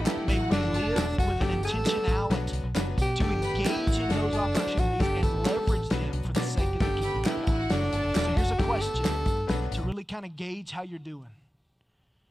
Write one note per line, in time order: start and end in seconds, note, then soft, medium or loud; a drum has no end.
0.01 0.38 A3 medium
0.01 0.11 A#3 medium
0.01 0.38 D4 medium
0.01 0.09 D#4 medium
0.01 0.23 G4 medium
0.01 0.38 G4 medium
0.01 0.38 A4 medium
0.01 0.23 G5 medium
0.06 0.15 D4 medium
0.06 0.52 E4 medium
0.06 0.16 A4 medium
0.06 0.16 B4 medium
0.06 snare loud
0.06 clap medium
0.06 closed hi-hat medium
0.06 tambourine medium
0.10 0.41 B3 medium
0.17 muted fingered electric bass stroke soft
0.28 0.46 A1 loud
0.28 0.71 F#4 loud
0.28 0.71 F#5 loud
0.28 kick medium
0.28 closed hi-hat medium
0.28 tambourine medium
0.50 0.68 F#1 loud
0.50 0.83 F#3 medium
0.50 0.83 A3 medium
0.50 0.83 D4 medium
0.50 1.15 D4 loud
0.50 0.83 F#4 medium
0.50 0.56 G4 medium
0.50 snare loud
0.50 closed hi-hat medium
0.50 tambourine medium
0.56 0.86 A4 medium
0.63 snare soft
0.72 0.82 G1 loud
0.72 1.15 A4 medium
0.72 1.15 A5 medium
0.72 closed hi-hat medium
0.72 tambourine soft
0.84 0.93 F#1 medium
0.95 1.14 E1 medium
0.95 1.28 F#3 medium
0.95 1.28 A3 medium
0.95 1.28 D4 medium
0.95 1.28 F#4 medium
0.95 1.05 F#4 medium
0.95 1.28 A4 medium
0.95 1.06 A4 medium
0.95 1.06 D5 medium
0.95 snare loud
0.95 clap medium
0.95 closed hi-hat medium
0.95 tambourine medium
1.18 1.36 F#1 medium
1.18 1.43 F#4 loud
1.18 kick medium
1.18 closed hi-hat medium
1.18 tambourine medium
1.40 1.67 G1 loud
1.40 1.57 A3 loud
1.40 1.57 B3 medium
1.40 1.57 D4 medium
1.40 1.57 G4 medium
1.40 1.64 G4 loud
1.40 1.57 A4 loud
1.40 kick loud
1.40 snare loud
1.40 closed hi-hat medium
1.40 tambourine soft
1.63 1.79 A3 medium
1.63 1.79 B3 medium
1.63 1.80 D4 medium
1.63 1.80 G4 medium
1.63 1.79 A4 medium
1.63 2.50 A4 loud
1.63 closed hi-hat medium
1.63 tambourine medium
1.74 1.83 A1 loud
1.85 2.18 A3 medium
1.85 2.18 B3 medium
1.85 1.95 D4 medium
1.85 2.18 D4 medium
1.85 2.18 G4 medium
1.85 1.91 G#4 medium
1.85 1.95 A4 medium
1.85 1.96 B4 medium
1.85 snare loud
1.85 clap medium
1.85 closed hi-hat medium
1.85 tambourine medium
1.91 2.21 A4 medium
1.97 muted fingered electric bass stroke soft
2.08 2.26 A1 medium
2.08 kick medium
2.08 closed hi-hat medium
2.08 tambourine medium
2.30 2.48 B1 loud
2.30 2.63 F#3 medium
2.30 2.63 B3 medium
2.30 2.63 D4 medium
2.30 2.63 F#4 medium
2.30 2.63 B4 loud
2.30 snare loud
2.30 closed hi-hat medium
2.30 tambourine soft
2.52 2.61 C2 medium
2.52 closed hi-hat medium
2.52 tambourine soft
2.63 2.73 B1 medium
2.74 2.92 F#1 medium
2.74 3.08 F#3 medium
2.74 3.08 B3 medium
2.74 3.08 D4 medium
2.74 2.85 D4 medium
2.74 3.08 F#4 medium
2.74 2.85 F#4 medium
2.74 3.08 B4 loud
2.74 2.85 B4 medium
2.74 snare loud
2.74 clap medium
2.74 closed hi-hat medium
2.74 tambourine medium
2.98 3.16 B2 loud
2.98 3.21 G4 loud
2.98 kick medium
2.98 closed hi-hat medium
2.98 tambourine medium
3.20 3.47 G1 loud
3.20 3.36 A3 loud
3.20 3.37 B3 medium
3.20 3.37 D4 medium
3.20 3.37 G4 loud
3.20 3.70 G4 loud
3.20 3.37 A4 loud
3.20 kick loud
3.20 snare loud
3.20 closed hi-hat medium
3.20 tambourine soft
3.41 3.58 A3 medium
3.41 3.59 B3 medium
3.41 3.59 D4 medium
3.41 3.59 G4 medium
3.41 3.59 B4 medium
3.41 3.61 B4 medium
3.41 3.61 B5 medium
3.41 closed hi-hat medium
3.41 tambourine medium
3.54 3.63 A1 medium
3.64 3.97 A3 medium
3.64 3.97 B3 medium
3.64 3.74 D4 medium
3.64 3.97 D4 medium
3.64 4.13 E4 loud
3.64 3.98 G4 medium
3.64 3.83 G4 medium
3.64 3.75 A4 medium
3.64 3.71 A#4 medium
3.64 3.75 B4 medium
3.64 3.84 G5 medium
3.64 snare loud
3.64 clap medium
3.64 closed hi-hat medium
3.64 tambourine loud
3.70 4.00 B4 medium
3.76 muted fingered electric bass stroke soft
3.87 4.05 A1 medium
3.87 4.30 F#4 loud
3.87 4.30 F#5 loud
3.87 kick medium
3.87 closed hi-hat medium
3.87 tambourine medium
4.09 4.28 F#1 loud
4.09 4.42 F#3 medium
4.09 4.42 A3 medium
4.09 4.42 D4 medium
4.09 4.81 D4 loud
4.09 4.42 F#4 medium
4.09 4.42 A4 medium
4.09 snare loud
4.09 closed hi-hat medium
4.09 tambourine soft
4.32 4.41 G1 loud
4.32 4.75 A4 medium
4.32 4.75 A5 medium
4.32 closed hi-hat medium
4.44 4.53 F#1 medium
4.54 4.87 F#3 medium
4.54 4.87 A3 medium
4.54 4.87 D4 medium
4.54 4.60 E4 medium
4.54 4.64 F#4 medium
4.54 4.65 A4 medium
4.54 4.87 C5 medium
4.54 4.65 D5 medium
4.54 snare loud
4.54 clap medium
4.54 closed hi-hat medium
4.54 tambourine medium
4.60 4.90 F#4 medium
4.67 muted fingered electric bass stroke soft
4.77 4.95 A1 medium
4.77 5.01 F#4 loud
4.77 kick medium
4.77 closed hi-hat medium
4.77 tambourine medium
5.00 5.27 G1 loud
5.00 5.16 A3 loud
5.00 5.16 B3 medium
5.00 5.16 D4 loud
5.00 5.16 G4 medium
5.00 5.22 G4 loud
5.00 5.16 A4 loud
5.00 kick loud
5.00 snare loud
5.00 closed hi-hat loud
5.00 tambourine soft
5.22 5.39 A3 medium
5.22 5.39 B3 medium
5.22 5.39 D4 medium
5.22 5.39 G4 medium
5.22 6.09 A4 loud
5.22 5.39 B4 medium
5.22 kick loud
5.22 closed hi-hat medium
5.22 tambourine medium
5.34 5.43 A1 medium
5.45 5.78 A3 medium
5.45 5.78 B3 medium
5.45 5.54 D4 medium
5.45 5.78 D4 medium
5.45 5.78 G4 medium
5.45 5.78 A4 medium
5.45 5.55 A4 medium
5.45 5.55 B4 medium
5.45 snare loud
5.45 clap medium
5.45 closed hi-hat medium
5.45 tambourine medium
5.57 muted fingered electric bass stroke soft
5.67 5.85 A1 loud
5.67 kick loud
5.67 closed hi-hat medium
5.67 tambourine medium
5.90 6.08 B1 loud
5.90 6.23 F#3 medium
5.90 6.23 B3 medium
5.90 6.23 D4 medium
5.90 6.23 F#4 medium
5.90 6.23 B4 medium
5.90 snare loud
5.90 closed hi-hat medium
5.90 tambourine medium
6.02 snare soft
6.13 6.22 C2 medium
6.13 closed hi-hat medium
6.25 6.33 B1 medium
6.35 6.53 B2 medium
6.35 6.68 F#3 medium
6.35 6.68 B3 medium
6.35 6.45 D4 medium
6.35 6.68 D4 medium
6.35 6.68 F#4 medium
6.35 6.45 F#4 medium
6.35 6.45 B4 medium
6.35 6.68 D5 loud
6.35 snare loud
6.35 clap medium
6.35 closed hi-hat medium
6.35 tambourine medium
6.57 6.75 F#1 medium
6.57 6.79 G4 medium
6.57 kick medium
6.57 closed hi-hat medium
6.57 tambourine medium
6.80 7.07 G1 loud
6.80 6.96 A3 loud
6.80 6.96 B3 medium
6.80 6.97 D4 medium
6.80 6.96 G4 loud
6.80 7.27 G4 loud
6.80 6.96 A4 loud
6.80 kick loud
6.80 snare loud
6.80 closed hi-hat medium
6.80 tambourine soft
7.02 7.19 A3 medium
7.02 7.19 B3 medium
7.02 7.19 D4 medium
7.02 7.19 G4 medium
7.02 7.19 A4 medium
7.02 7.21 B4 medium
7.02 7.21 B5 medium
7.02 closed hi-hat medium
7.02 tambourine medium
7.14 7.23 A1 loud
7.24 7.57 A3 medium
7.24 7.57 B3 medium
7.24 7.57 D4 medium
7.24 7.35 D4 medium
7.24 7.70 E4 medium
7.24 7.57 G4 medium
7.24 7.44 G4 medium
7.24 7.35 A4 medium
7.24 7.57 B4 medium
7.24 7.35 B4 medium
7.24 7.43 G5 medium
7.24 snare loud
7.24 clap medium
7.24 closed hi-hat medium
7.24 tambourine medium
7.37 muted fingered electric bass stroke soft
7.47 7.65 A1 loud
7.47 7.90 F#4 loud
7.47 7.90 F#5 loud
7.47 kick medium
7.47 closed hi-hat medium
7.47 tambourine medium
7.70 7.88 F#1 loud
7.70 8.03 F#3 medium
7.70 8.02 A3 medium
7.70 8.03 D4 medium
7.70 8.38 D4 loud
7.70 8.02 F#4 medium
7.70 8.02 A4 medium
7.70 snare loud
7.70 closed hi-hat medium
7.70 tambourine medium
7.82 snare soft
7.93 8.02 G1 loud
7.93 8.35 A4 medium
7.93 8.35 A5 medium
7.93 closed hi-hat medium
7.93 tambourine soft
8.05 8.13 F#1 medium
8.14 8.33 E1 loud
8.14 8.47 F#3 medium
8.14 8.47 A3 medium
8.14 8.47 D4 medium
8.14 8.20 F4 medium
8.14 8.24 F#4 medium
8.14 8.47 A4 medium
8.14 8.24 A4 medium
8.14 8.25 D5 loud
8.14 snare loud
8.14 clap medium
8.14 closed hi-hat medium
8.14 tambourine medium
8.20 8.49 F#4 medium
8.37 8.55 F#1 medium
8.37 8.61 F#4 loud
8.37 kick loud
8.37 closed hi-hat medium
8.37 tambourine medium
8.58 8.86 G1 loud
8.58 8.75 A3 loud
8.58 8.75 B3 medium
8.58 8.76 D4 medium
8.58 8.75 G4 medium
8.58 8.83 G4 loud
8.58 8.76 A4 loud
8.58 kick loud
8.58 snare loud
8.58 closed hi-hat medium
8.58 tambourine soft
8.81 8.98 A3 medium
8.81 8.98 B3 medium
8.81 8.98 D4 medium
8.81 8.98 G4 medium
8.81 8.98 A4 medium
8.81 9.72 A4 loud
8.81 closed hi-hat medium
8.81 tambourine medium
8.94 9.03 B1 loud
9.03 9.22 D2 medium
9.03 9.36 A3 medium
9.03 9.36 B3 medium
9.03 9.37 D4 medium
9.03 9.14 D4 medium
9.03 9.36 G4 medium
9.03 9.37 A4 medium
9.03 9.14 A4 medium
9.03 9.14 B4 medium
9.03 snare loud
9.03 clap medium
9.03 closed hi-hat medium
9.03 tambourine medium
9.26 9.44 G2 loud
9.26 kick medium
9.26 closed hi-hat medium
9.26 tambourine medium
9.47 9.67 B1 loud
9.47 9.81 F#3 medium
9.47 9.81 B3 medium
9.47 9.54 C#4 medium
9.47 9.81 F#4 medium
9.47 9.81 B4 loud
9.47 snare loud
9.47 closed hi-hat medium
9.47 tambourine medium
9.53 9.83 D4 medium
9.61 snare soft
9.71 9.80 A1 medium
9.71 closed hi-hat medium
9.71 tambourine soft
9.83 9.92 B1 medium